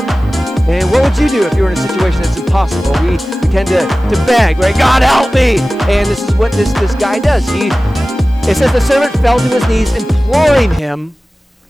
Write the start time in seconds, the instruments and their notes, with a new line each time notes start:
Already playing: string section C4 A#4 G5
0.00 tine electric piano G#3 A#3 C4 A#4
0.09 kick, clap, closed hi-hat, shaker
0.23 analog synth bass G#2
0.33 analog synth bass D#2, horn section F4, open hi-hat, shaker
0.45 tine electric piano A#3 C#4 D#4 G4, closed hi-hat, shaker
0.56 string section D#4 C#5, kick, closed hi-hat, shaker
0.80 analog synth bass D#2, open hi-hat, shaker
0.94 analog synth bass D#2, closed hi-hat, shaker
1.04 kick, clap, closed hi-hat, shaker
1.18 analog synth bass A#1, horn section G4, cross-stick
1.28 tine electric piano A#3 C#4 D#4 G4, open hi-hat, shaker
1.42 cross-stick, closed hi-hat, shaker
1.51 analog synth bass F2, tine electric piano G#3 D#4 F4 A#4, string section G#3, kick, closed hi-hat, shaker
1.75 analog synth bass C3, horn section A#4, open hi-hat, shaker
1.89 tine electric piano G#3 D#4 F4 G4, cross-stick, closed hi-hat, shaker
2.00 kick, clap, closed hi-hat, shaker
2.13 analog synth bass F1
2.23 analog synth bass A#1, string section C5 G#5, open hi-hat, shaker
2.36 tine electric piano A#3 C4 C#4 G#4, closed hi-hat, shaker
2.47 kick, closed hi-hat, shaker
2.71 analog synth bass F2, tine electric piano A#3 C4 C#4 A#4, open hi-hat, shaker
2.85 analog synth bass A#1, closed hi-hat, shaker
2.95 kick, clap, closed hi-hat, shaker
3.08 analog synth bass F2, tine electric piano A#3 C4 C#4 C5, cross-stick
3.19 open hi-hat, shaker
3.32 cross-stick, closed hi-hat, shaker
3.42 analog synth bass G#1, tine electric piano G#3 A#3 C4 G4, string section C4 A#4 G5, kick, closed hi-hat, shaker
3.66 analog synth bass F2, horn section G#4, open hi-hat, shaker
3.79 tine electric piano G#3 A#3 C4 A#4, horn section G#4, cross-stick, closed hi-hat, shaker
3.90 kick, clap, closed hi-hat, shaker
4.04 analog synth bass G#2
4.14 analog synth bass D#2, horn section F4, open hi-hat, shaker
4.26 tine electric piano A#3 C#4 D#4 G4, closed hi-hat, shaker
4.38 string section D#4 C#5, kick, closed hi-hat, shaker
4.62 analog synth bass D#2, horn section F4, open hi-hat, shaker
4.75 analog synth bass D#2, closed hi-hat, shaker
4.85 kick, clap, closed hi-hat, shaker
4.99 analog synth bass A#1, cross-stick
5.09 tine electric piano A#3 C#4 D#4 G4, horn section A#4, open hi-hat, shaker
5.23 horn section A#4, cross-stick, closed hi-hat, shaker
5.32 analog synth bass F2, tine electric piano G#3 D#4 F4 A#4, string section G#3 D#4 G5, kick, closed hi-hat, shaker
5.57 analog synth bass C3, open hi-hat, shaker
5.70 tine electric piano G#3 D#4 F4 G4, cross-stick, closed hi-hat, shaker
5.81 kick, clap, closed hi-hat, shaker
5.94 analog synth bass F1, horn section G#4
6.04 analog synth bass A#1, horn section G#4, string section C5 G#5, open hi-hat, shaker
6.17 tine electric piano A#3 C4 C#4 G#4, closed hi-hat, shaker
6.28 horn section A#4, kick, closed hi-hat, shaker
6.42 horn section A#4
6.51 analog synth bass G2, tine electric piano A#3 C4 C#4 A#4, open hi-hat, shaker
6.65 analog synth bass G#1, closed hi-hat, shaker
6.76 kick, clap, closed hi-hat, shaker
6.89 tine electric piano A#3 C4 C#4 C5, cross-stick
7.00 open hi-hat, shaker
7.13 cross-stick, closed hi-hat, shaker
7.23 analog synth bass G#1, tine electric piano G#3 A#3 C4 G4, string section C4 A#4 G5, kick, closed hi-hat, crash, shaker
7.47 analog synth bass F2, horn section G#4, open hi-hat, shaker
7.60 tine electric piano G#3 A#3 C4 A#4, horn section G#4, cross-stick, closed hi-hat, shaker
7.71 kick, clap, closed hi-hat, shaker
7.84 analog synth bass G#2
7.95 analog synth bass D#2, horn section F4, open hi-hat, shaker
8.08 tine electric piano A#3 C#4 D#4 G4, closed hi-hat, shaker
8.19 string section D#4 C#5, kick, closed hi-hat, shaker
8.43 analog synth bass D#2, open hi-hat, shaker
8.56 analog synth bass D#2, closed hi-hat, shaker
8.67 kick, clap, closed hi-hat, shaker
8.80 analog synth bass A#1, horn section G4, cross-stick
8.90 tine electric piano A#3 C#4 D#4 G4, open hi-hat, shaker
9.04 cross-stick, closed hi-hat, shaker
9.14 analog synth bass F2, tine electric piano G#3 D#4 F4 A#4, string section G#3 D#4, kick, closed hi-hat, shaker
9.38 analog synth bass C3, horn section A#4, open hi-hat, shaker
9.51 tine electric piano G#3 D#4 F4 G4, cross-stick, closed hi-hat, shaker
9.62 kick, clap, closed hi-hat, shaker
9.75 analog synth bass F1
9.86 analog synth bass A#1, string section C5 G#5, open hi-hat, shaker
9.99 tine electric piano A#3 C4 C#4 G#4, closed hi-hat, shaker
10.09 kick, closed hi-hat, shaker
10.33 analog synth bass F2, tine electric piano A#3 C4 C#4 A#4, open hi-hat, shaker
10.47 analog synth bass A#1, closed hi-hat, shaker
10.57 kick, clap, closed hi-hat, shaker
10.70 analog synth bass F2, tine electric piano A#3 C4 C#4 C5, cross-stick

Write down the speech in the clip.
And what would you do if you were in a situation that's impossible? We, we tend to, to beg, right? God help me! And this is what this, this guy does. He, it says the servant fell to his knees, imploring him,